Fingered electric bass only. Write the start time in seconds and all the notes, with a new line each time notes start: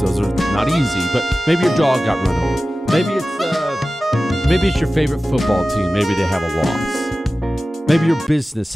Already playing: A#1
2.11 muted fingered electric bass stroke
2.25 A#1
4.44 C2
4.61 A#1
4.76 A#1
7.11 muted fingered electric bass stroke
7.26 A#1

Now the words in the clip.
Those are not easy, but maybe your dog got run over. Maybe it's uh maybe it's your favorite football team. Maybe they have a loss. Maybe your business